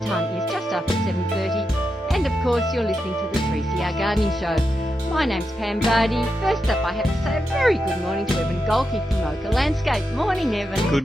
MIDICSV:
0, 0, Header, 1, 7, 480
1, 0, Start_track
1, 0, Tempo, 823949
1, 1228, Time_signature, 12, 3, 24, 8
1, 6420, End_track
2, 0, Start_track
2, 0, Title_t, "Clean electric guitar"
2, 0, Program_c, 0, 27
2, 52, Note_on_c, 0, 76, 96
2, 273, Note_off_c, 0, 76, 0
2, 291, Note_on_c, 0, 74, 90
2, 512, Note_off_c, 0, 74, 0
2, 534, Note_on_c, 0, 69, 62
2, 754, Note_off_c, 0, 69, 0
2, 767, Note_on_c, 0, 76, 101
2, 990, Note_off_c, 0, 76, 0
2, 1011, Note_on_c, 0, 74, 67
2, 1232, Note_off_c, 0, 74, 0
2, 1250, Note_on_c, 0, 69, 82
2, 1472, Note_off_c, 0, 69, 0
2, 1494, Note_on_c, 0, 76, 83
2, 1714, Note_off_c, 0, 76, 0
2, 1738, Note_on_c, 0, 74, 82
2, 1956, Note_off_c, 0, 74, 0
2, 1971, Note_on_c, 0, 69, 75
2, 2192, Note_off_c, 0, 69, 0
2, 2216, Note_on_c, 0, 64, 86
2, 3137, Note_off_c, 0, 64, 0
2, 3411, Note_on_c, 0, 69, 81
2, 3416, Note_on_c, 0, 74, 72
2, 3633, Note_off_c, 0, 74, 0
2, 3639, Note_off_c, 0, 69, 0
2, 3646, Note_on_c, 0, 69, 64
2, 3650, Note_on_c, 0, 74, 69
2, 3860, Note_off_c, 0, 69, 0
2, 3870, Note_off_c, 0, 74, 0
2, 3887, Note_on_c, 0, 72, 72
2, 3888, Note_on_c, 0, 76, 81
2, 4101, Note_off_c, 0, 72, 0
2, 4109, Note_off_c, 0, 76, 0
2, 4124, Note_on_c, 0, 67, 63
2, 4127, Note_on_c, 0, 76, 71
2, 4339, Note_off_c, 0, 67, 0
2, 4349, Note_off_c, 0, 76, 0
2, 4369, Note_on_c, 0, 76, 68
2, 4371, Note_on_c, 0, 79, 82
2, 4581, Note_off_c, 0, 76, 0
2, 4591, Note_off_c, 0, 79, 0
2, 4602, Note_on_c, 0, 76, 71
2, 4608, Note_on_c, 0, 79, 82
2, 4817, Note_off_c, 0, 76, 0
2, 4830, Note_off_c, 0, 79, 0
2, 4853, Note_on_c, 0, 76, 95
2, 5775, Note_off_c, 0, 76, 0
2, 6283, Note_on_c, 0, 71, 79
2, 6287, Note_on_c, 0, 74, 83
2, 6420, Note_off_c, 0, 71, 0
2, 6420, Note_off_c, 0, 74, 0
2, 6420, End_track
3, 0, Start_track
3, 0, Title_t, "Tonewheel organ"
3, 0, Program_c, 1, 16
3, 0, Note_on_c, 1, 64, 65
3, 0, Note_on_c, 1, 69, 66
3, 0, Note_on_c, 1, 72, 65
3, 1208, Note_off_c, 1, 64, 0
3, 1208, Note_off_c, 1, 69, 0
3, 1209, Note_off_c, 1, 72, 0
3, 1229, Note_on_c, 1, 69, 57
3, 1231, Note_on_c, 1, 72, 63
3, 1234, Note_on_c, 1, 64, 61
3, 1468, Note_off_c, 1, 69, 0
3, 1469, Note_off_c, 1, 72, 0
3, 1471, Note_off_c, 1, 64, 0
3, 1478, Note_on_c, 1, 64, 67
3, 1481, Note_on_c, 1, 72, 68
3, 1484, Note_on_c, 1, 69, 70
3, 4088, Note_off_c, 1, 64, 0
3, 4089, Note_off_c, 1, 72, 0
3, 4091, Note_off_c, 1, 69, 0
3, 4120, Note_on_c, 1, 67, 66
3, 4123, Note_on_c, 1, 64, 65
3, 4123, Note_on_c, 1, 71, 69
3, 6420, Note_off_c, 1, 64, 0
3, 6420, Note_off_c, 1, 67, 0
3, 6420, Note_off_c, 1, 71, 0
3, 6420, End_track
4, 0, Start_track
4, 0, Title_t, "Saxophone section"
4, 0, Program_c, 2, 65
4, 0, Note_on_c, 2, 57, 77
4, 0, Note_on_c, 2, 60, 63
4, 0, Note_on_c, 2, 64, 83
4, 3995, Note_off_c, 2, 57, 0
4, 3995, Note_off_c, 2, 60, 0
4, 3995, Note_off_c, 2, 64, 0
4, 4094, Note_on_c, 2, 59, 65
4, 4097, Note_on_c, 2, 55, 82
4, 4099, Note_on_c, 2, 64, 84
4, 6420, Note_off_c, 2, 55, 0
4, 6420, Note_off_c, 2, 59, 0
4, 6420, Note_off_c, 2, 64, 0
4, 6420, End_track
5, 0, Start_track
5, 0, Title_t, "Clean electric guitar"
5, 0, Program_c, 3, 27
5, 508, Note_on_c, 3, 64, 58
5, 512, Note_on_c, 3, 60, 59
5, 517, Note_on_c, 3, 57, 60
5, 520, Note_on_c, 3, 45, 52
5, 652, Note_off_c, 3, 64, 0
5, 654, Note_off_c, 3, 60, 0
5, 657, Note_off_c, 3, 57, 0
5, 658, Note_off_c, 3, 45, 0
5, 1945, Note_on_c, 3, 64, 76
5, 1949, Note_on_c, 3, 60, 62
5, 1953, Note_on_c, 3, 57, 57
5, 1958, Note_on_c, 3, 45, 54
5, 2090, Note_off_c, 3, 64, 0
5, 2092, Note_off_c, 3, 60, 0
5, 2094, Note_off_c, 3, 57, 0
5, 2097, Note_off_c, 3, 45, 0
5, 3384, Note_on_c, 3, 64, 65
5, 3390, Note_on_c, 3, 60, 65
5, 3397, Note_on_c, 3, 57, 60
5, 3399, Note_on_c, 3, 45, 53
5, 3529, Note_off_c, 3, 64, 0
5, 3532, Note_off_c, 3, 60, 0
5, 3535, Note_off_c, 3, 57, 0
5, 3537, Note_off_c, 3, 45, 0
5, 4105, Note_on_c, 3, 52, 68
5, 4111, Note_on_c, 3, 55, 74
5, 4116, Note_on_c, 3, 59, 77
5, 4119, Note_on_c, 3, 64, 75
5, 4249, Note_off_c, 3, 52, 0
5, 4253, Note_off_c, 3, 55, 0
5, 4255, Note_off_c, 3, 59, 0
5, 4256, Note_off_c, 3, 64, 0
5, 4825, Note_on_c, 3, 64, 61
5, 4829, Note_on_c, 3, 59, 63
5, 4831, Note_on_c, 3, 55, 56
5, 4837, Note_on_c, 3, 52, 50
5, 4969, Note_off_c, 3, 64, 0
5, 4971, Note_off_c, 3, 59, 0
5, 4972, Note_off_c, 3, 55, 0
5, 4975, Note_off_c, 3, 52, 0
5, 6265, Note_on_c, 3, 64, 62
5, 6270, Note_on_c, 3, 59, 59
5, 6275, Note_on_c, 3, 55, 59
5, 6278, Note_on_c, 3, 52, 55
5, 6408, Note_off_c, 3, 64, 0
5, 6411, Note_off_c, 3, 59, 0
5, 6414, Note_off_c, 3, 55, 0
5, 6415, Note_off_c, 3, 52, 0
5, 6420, End_track
6, 0, Start_track
6, 0, Title_t, "Fingered electric bass"
6, 0, Program_c, 4, 33
6, 0, Note_on_c, 4, 45, 84
6, 488, Note_off_c, 4, 45, 0
6, 511, Note_on_c, 4, 42, 91
6, 1208, Note_off_c, 4, 42, 0
6, 1228, Note_on_c, 4, 40, 85
6, 1926, Note_off_c, 4, 40, 0
6, 1948, Note_on_c, 4, 38, 86
6, 2646, Note_off_c, 4, 38, 0
6, 2667, Note_on_c, 4, 36, 80
6, 3365, Note_off_c, 4, 36, 0
6, 3389, Note_on_c, 4, 33, 92
6, 4086, Note_off_c, 4, 33, 0
6, 4107, Note_on_c, 4, 28, 78
6, 4804, Note_off_c, 4, 28, 0
6, 4830, Note_on_c, 4, 30, 90
6, 5526, Note_off_c, 4, 30, 0
6, 5546, Note_on_c, 4, 31, 88
6, 6244, Note_off_c, 4, 31, 0
6, 6270, Note_on_c, 4, 33, 89
6, 6420, Note_off_c, 4, 33, 0
6, 6420, End_track
7, 0, Start_track
7, 0, Title_t, "Drums"
7, 32, Note_on_c, 9, 51, 61
7, 90, Note_off_c, 9, 51, 0
7, 274, Note_on_c, 9, 51, 65
7, 332, Note_off_c, 9, 51, 0
7, 511, Note_on_c, 9, 51, 88
7, 524, Note_on_c, 9, 38, 116
7, 569, Note_off_c, 9, 51, 0
7, 582, Note_off_c, 9, 38, 0
7, 749, Note_on_c, 9, 51, 64
7, 807, Note_off_c, 9, 51, 0
7, 984, Note_on_c, 9, 51, 60
7, 987, Note_on_c, 9, 36, 75
7, 1042, Note_off_c, 9, 51, 0
7, 1045, Note_off_c, 9, 36, 0
7, 1226, Note_on_c, 9, 51, 82
7, 1227, Note_on_c, 9, 36, 106
7, 1284, Note_off_c, 9, 51, 0
7, 1285, Note_off_c, 9, 36, 0
7, 1469, Note_on_c, 9, 51, 54
7, 1527, Note_off_c, 9, 51, 0
7, 1708, Note_on_c, 9, 51, 58
7, 1766, Note_off_c, 9, 51, 0
7, 1944, Note_on_c, 9, 51, 82
7, 1957, Note_on_c, 9, 38, 110
7, 2002, Note_off_c, 9, 51, 0
7, 2016, Note_off_c, 9, 38, 0
7, 2190, Note_on_c, 9, 51, 54
7, 2249, Note_off_c, 9, 51, 0
7, 2427, Note_on_c, 9, 36, 80
7, 2427, Note_on_c, 9, 51, 57
7, 2485, Note_off_c, 9, 36, 0
7, 2485, Note_off_c, 9, 51, 0
7, 2667, Note_on_c, 9, 36, 107
7, 2667, Note_on_c, 9, 51, 73
7, 2725, Note_off_c, 9, 36, 0
7, 2726, Note_off_c, 9, 51, 0
7, 2908, Note_on_c, 9, 51, 60
7, 2966, Note_off_c, 9, 51, 0
7, 3147, Note_on_c, 9, 51, 57
7, 3205, Note_off_c, 9, 51, 0
7, 3389, Note_on_c, 9, 51, 90
7, 3403, Note_on_c, 9, 38, 109
7, 3447, Note_off_c, 9, 51, 0
7, 3461, Note_off_c, 9, 38, 0
7, 3626, Note_on_c, 9, 51, 66
7, 3685, Note_off_c, 9, 51, 0
7, 3867, Note_on_c, 9, 36, 72
7, 3868, Note_on_c, 9, 51, 61
7, 3925, Note_off_c, 9, 36, 0
7, 3926, Note_off_c, 9, 51, 0
7, 4106, Note_on_c, 9, 51, 79
7, 4107, Note_on_c, 9, 36, 99
7, 4165, Note_off_c, 9, 36, 0
7, 4165, Note_off_c, 9, 51, 0
7, 4347, Note_on_c, 9, 51, 64
7, 4406, Note_off_c, 9, 51, 0
7, 4585, Note_on_c, 9, 51, 66
7, 4643, Note_off_c, 9, 51, 0
7, 4826, Note_on_c, 9, 51, 94
7, 4839, Note_on_c, 9, 38, 105
7, 4884, Note_off_c, 9, 51, 0
7, 4897, Note_off_c, 9, 38, 0
7, 5069, Note_on_c, 9, 51, 59
7, 5127, Note_off_c, 9, 51, 0
7, 5307, Note_on_c, 9, 36, 76
7, 5308, Note_on_c, 9, 51, 64
7, 5365, Note_off_c, 9, 36, 0
7, 5367, Note_off_c, 9, 51, 0
7, 5547, Note_on_c, 9, 36, 94
7, 5547, Note_on_c, 9, 51, 76
7, 5605, Note_off_c, 9, 36, 0
7, 5606, Note_off_c, 9, 51, 0
7, 5788, Note_on_c, 9, 51, 65
7, 5846, Note_off_c, 9, 51, 0
7, 6026, Note_on_c, 9, 51, 52
7, 6085, Note_off_c, 9, 51, 0
7, 6264, Note_on_c, 9, 51, 80
7, 6277, Note_on_c, 9, 38, 107
7, 6322, Note_off_c, 9, 51, 0
7, 6336, Note_off_c, 9, 38, 0
7, 6420, End_track
0, 0, End_of_file